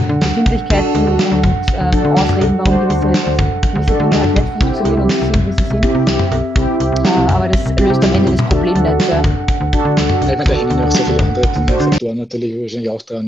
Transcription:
Already playing: glass harmonica D4 A4 F#5
0.09 fm bass D3
0.21 fm bass D2, snare, closed hi-hat
0.46 fm bass C2, kick, closed hi-hat
0.70 fm bass D2, analog polysynth D4 F#4 A4, glass harmonica D4 A4 F#5, kick, crash
0.95 fm bass D2, closed hi-hat, cowbell
1.07 fm bass D2
1.19 snare, closed hi-hat
1.31 fm bass D2
1.43 fm bass D2, kick, closed hi-hat, mid tom
1.68 kick, closed hi-hat
1.80 fm bass D2
1.92 analog polysynth D4 F#4 A4, kick, closed hi-hat
2.05 fm bass D3
2.16 fm bass D2, snare, closed hi-hat
2.29 mid tom
2.41 fm bass C2, closed hi-hat, cowbell
2.65 fm bass D2, analog polysynth D4 F#4 C5, kick, closed hi-hat
2.90 fm bass D2, closed hi-hat
3.02 fm bass D2
3.14 snare, closed hi-hat
3.27 fm bass D2
3.39 fm bass D2, kick, closed hi-hat, mid tom, cowbell
3.63 kick, closed hi-hat
3.75 fm bass D2
3.88 analog polysynth D4 F#4 A4, kick, closed hi-hat
4.00 fm bass D3
4.12 fm bass D2, snare, closed hi-hat
4.24 mid tom
4.36 fm bass B1, kick, closed hi-hat
4.60 fm bass C2, analog polysynth C4 E4 G4, glass harmonica C4 G4 E5, kick, closed hi-hat
4.85 fm bass C2, closed hi-hat, cowbell
4.97 fm bass C2
5.09 snare, closed hi-hat
5.22 fm bass C2
5.34 fm bass C2, kick, closed hi-hat, mid tom
5.58 kick, closed hi-hat
5.70 fm bass C2
5.83 analog polysynth C4 E4 G4, kick, closed hi-hat
5.95 fm bass C3
6.07 fm bass C2, snare, closed hi-hat
6.19 mid tom
6.31 fm bass B1, closed hi-hat, cowbell
6.56 fm bass C2, analog polysynth C4 E4 G4, kick, closed hi-hat
6.80 fm bass C2, closed hi-hat
6.92 fm bass C2
7.04 snare, closed hi-hat
7.17 fm bass C2
7.29 fm bass C2, closed hi-hat, mid tom
7.53 kick, closed hi-hat
7.65 fm bass C2
7.78 analog polysynth C4 E4 G4, kick, closed hi-hat
7.90 fm bass C3
8.02 fm bass C2, snare, closed hi-hat
8.15 mid tom
8.27 fm bass C2, closed hi-hat
8.39 mid tom
8.51 fm bass D2, glass harmonica D4 A4 F#5, analog polysynth D4 F#4 A4, kick, closed hi-hat
8.75 fm bass D2, closed hi-hat
8.87 fm bass D2
9.00 snare, closed hi-hat
9.12 fm bass D2
9.24 fm bass D2, kick, closed hi-hat, mid tom, cowbell
9.48 kick, closed hi-hat
9.61 fm bass D2
9.73 analog polysynth D4 F#4 A4, kick, closed hi-hat
9.85 fm bass D3
9.97 fm bass D2, snare, closed hi-hat
10.10 mid tom
10.21 fm bass C2, closed hi-hat
10.46 fm bass D2, analog polysynth D4 F#4 A4, kick, closed hi-hat
10.70 fm bass D2, closed hi-hat
10.83 fm bass D2
10.95 snare, closed hi-hat
11.07 fm bass D2
11.19 fm bass D2, kick, closed hi-hat, mid tom, cowbell
11.43 kick, closed hi-hat
11.56 fm bass D2
11.68 analog polysynth D4 F#4 C5, kick, closed hi-hat
11.80 fm bass D3
11.92 fm bass D2, snare, closed hi-hat

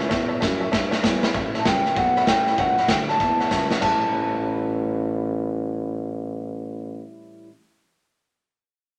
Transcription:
Already playing: tuba C#2, clean electric guitar E4
0.00 steel-string acoustic guitar C#4 E4
0.09 tuba E2, steel-string acoustic guitar A2, honky-tonk piano C#5 E5 A5, kick, snare
0.28 honky-tonk piano C#5 E5 A5
0.40 tuba F#2, steel-string acoustic guitar E3 G3 C#4 E4, honky-tonk piano C#5 E5 A5, kick, snare, hi-hat pedal
0.60 steel-string acoustic guitar C#4 E4, honky-tonk piano C#5 E5 A5
0.72 steel-string acoustic guitar E2, tuba G2, honky-tonk piano C#5 E5 A5, kick, snare
0.91 honky-tonk piano C#5 E5 A5, snare
1.03 tuba E2, steel-string acoustic guitar E3 G3 C#4 E4, honky-tonk piano C#5 E5 A5, kick, snare, hi-hat pedal
1.23 steel-string acoustic guitar C#4 E4, honky-tonk piano C#5 E5 B5, snare
1.34 tuba A1, steel-string acoustic guitar A2, honky-tonk piano C#5 E5 A5, clean electric guitar E5, kick, snare
1.54 honky-tonk piano C#5 E5 A5, snare
1.59 clean electric guitar A5
1.65 tuba C#2, steel-string acoustic guitar E3 G3 C#4 E4, honky-tonk piano C#5 E5 A5, clean electric guitar G5, kick, snare, hi-hat pedal
1.85 steel-string acoustic guitar C#4 E4, honky-tonk piano C#5 E5 A5, snare
1.96 tuba B1, steel-string acoustic guitar E2, honky-tonk piano C#5 E5 A5, clean electric guitar F#5, kick, snare
2.16 honky-tonk piano C#5 E5 B5, snare
2.27 tuba A1, steel-string acoustic guitar E3 G3 C#4 E4, honky-tonk piano C#5 E5 A5, clean electric guitar G5, kick, snare, hi-hat pedal
2.46 steel-string acoustic guitar C#4 E4, honky-tonk piano C#5 E5 B5, snare
2.58 tuba C#2, steel-string acoustic guitar A2, honky-tonk piano C#5 E5 A5, clean electric guitar F#5, kick, snare
2.77 honky-tonk piano C#5 E5 B5, snare
2.88 tuba D2, steel-string acoustic guitar E3 G3 C#4 E4, honky-tonk piano C#5 E5 A5, clean electric guitar G5, kick, snare, hi-hat pedal
3.08 honky-tonk piano C#5 E5 A5, clean electric guitar A5, snare
3.20 tuba E2, steel-string acoustic guitar E2, honky-tonk piano C#5 E5 A5, kick, snare
3.40 honky-tonk piano C#5 E5 F#5, snare
3.50 tuba C#2, steel-string acoustic guitar E3 G3 C#4 E4, honky-tonk piano C#5 E5 A5, kick, snare, hi-hat pedal
3.70 steel-string acoustic guitar C#4 E4, honky-tonk piano C#5 E5 F#5, snare
3.81 tuba A1, steel-string acoustic guitar A2 E3 G3 C#4 E4, honky-tonk piano C#5 E5 A5, clean electric guitar A5, kick, china

